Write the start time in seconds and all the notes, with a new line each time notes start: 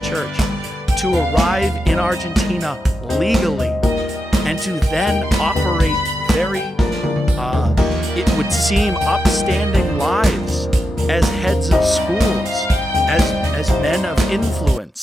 Already playing: G2 D3 B3 D4 G4 B4 D5
0.02 snare
0.15 D5, closed hi-hat
0.39 kick, snare, clap, closed hi-hat
0.64 closed hi-hat
0.88 G5, kick, closed hi-hat
1.12 B3 D4 G4 B4 F5, closed hi-hat, floor tom
1.37 kick, snare, clap, closed hi-hat
1.62 closed hi-hat, floor tom
1.86 C2 G2 C4 D#4 G4 C5 D#5, kick, closed hi-hat
2.12 closed hi-hat
2.36 kick, snare, clap, closed hi-hat
2.60 closed hi-hat
2.85 kick, closed hi-hat
3.09 C4 D#4 G4 C5, closed hi-hat, floor tom
3.33 G4 C5, kick, snare, clap, closed hi-hat
3.58 D#5, closed hi-hat, floor tom
3.83 A#1 A#2 A#3 D#4 G4 A#4 D#5, kick, closed hi-hat, tambourine
3.96 snare
4.08 D#5, closed hi-hat, tambourine
4.33 kick, snare, clap, closed hi-hat, tambourine
4.57 closed hi-hat, tambourine
4.82 G5, kick, closed hi-hat, tambourine
5.06 A#3 D#4 G4 A#4, closed hi-hat, floor tom, tambourine
5.24 C6
5.31 B5, kick, snare, clap, closed hi-hat, tambourine
5.55 G2 D3 B3 D4 G4 B4, closed hi-hat, floor tom, tambourine
5.80 B5, kick, closed hi-hat
5.93 snare
6.05 closed hi-hat, tambourine
6.29 kick, snare, clap, closed hi-hat, tambourine
6.54 G5, closed hi-hat, tambourine
6.78 A#2 F3 D4 F4 G#4 A#4 D5, kick, snare, tambourine
6.91 snare
7.03 D4 F4 G#4 A#4, high tom, tambourine
7.16 high tom
7.28 kick, tambourine
7.53 floor tom, tambourine
7.65 floor tom
7.77 D#2 A#2 D#3 F3 A#3 D#4 F4 G4 A#4, kick, crash, tambourine
7.90 snare
8.02 A#3 D#4 G4 D5, closed hi-hat, tambourine
8.17 D#5
8.26 F3 A#3 D#4 G4, kick, snare, clap, closed hi-hat, tambourine
8.51 F5, closed hi-hat, floor tom, tambourine
8.76 G5, kick, closed hi-hat, tambourine
9.00 A#3 D#4 G4, closed hi-hat, floor tom
9.25 F3 A#3 D#4 F4 G4 A#4, kick, snare, clap, closed hi-hat, tambourine
9.49 A#3 D#4 G4 D#5, closed hi-hat, floor tom, tambourine
9.74 A#1 F2 A#2 D3 F3 C4 D4 F4 A#4 C5, kick, closed hi-hat, tambourine
9.99 F3 C4 D4 A#4, closed hi-hat, tambourine
10.23 F3 C4 D4 A#4, kick, snare, clap, closed hi-hat, tambourine
10.48 closed hi-hat, floor tom, tambourine
10.73 kick, closed hi-hat, tambourine
10.97 F3 C4 D4 A#4, closed hi-hat, floor tom
11.21 F3 C4 D4 A#4 F5 A#5, kick, snare, clap, closed hi-hat, tambourine
11.46 F3 C4 D4 A#4 C5 F5, closed hi-hat, floor tom, tambourine
11.71 C2 G2 C3 G3 C4 D#4 G4 C5 D#5, kick, closed hi-hat, tambourine
11.95 C4 D#4 G4 D5, closed hi-hat, tambourine
12.10 D#5
12.20 G3 C4 D#4 G4, kick, snare, clap, closed hi-hat, tambourine
12.45 F5, closed hi-hat, tambourine
12.70 G5, kick, closed hi-hat, tambourine
12.94 C4 D#4 G4, closed hi-hat, floor tom, tambourine
13.18 G3 C4 D#4 G4 C5 D5, kick, snare, clap, closed hi-hat, tambourine
13.43 C4 D#4 G4 D#5, closed hi-hat, floor tom, tambourine
13.68 C2 G2 C3 G3 C4 D#4 G4 C5 F5, kick, closed hi-hat
13.92 C4 D#4 G4, closed hi-hat, tambourine
14.16 G3 C4 D#4 G4, kick, snare, clap, closed hi-hat, tambourine
14.42 closed hi-hat, floor tom, tambourine
14.67 kick, closed hi-hat, tambourine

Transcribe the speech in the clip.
Church, to arrive in Argentina legally and to then operate very, uh, it would seem, upstanding lives as heads of schools, as as men of influence.